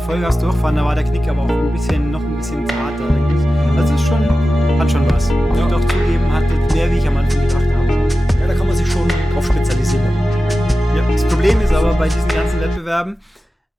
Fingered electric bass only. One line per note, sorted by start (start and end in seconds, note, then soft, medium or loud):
0.00 0.26 A#1 medium
0.29 3.06 A#1 medium
3.10 4.26 D2 medium
4.29 5.11 D2 medium
5.10 5.45 F1 medium
5.50 6.66 F1 medium
6.70 9.46 F1 medium
9.49 10.66 G#1 medium
10.69 12.79 A#1 medium